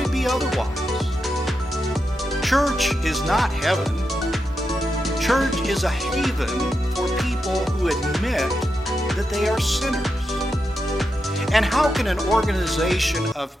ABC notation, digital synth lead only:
X:1
M:4/4
L:1/16
Q:1/4=126
K:D
V:1 name="Digital synth lead"
d'2 b f' e' z d' b e'2 b3 e' e'2 | d'2 d' g' e' z d' d' e'2 d'3 e' e'2 | d'2 c' f' e' z d' c' e'2 e'3 e' c'2 | d'2 c' f' e' z d' c' e'2 c'3 e' e'2 |
d'2 b f' e' z d' b e'2 b3 e' e'2 | d'2 d' g' e' z d' d' e'2 d'3 e' e'2 | d'2 c' f' e' z d' c' e'2 e'3 e' c'2 |]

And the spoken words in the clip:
it be otherwise? Church is not heaven. Church is a haven for people who admit that they are sinners. And how can an organization of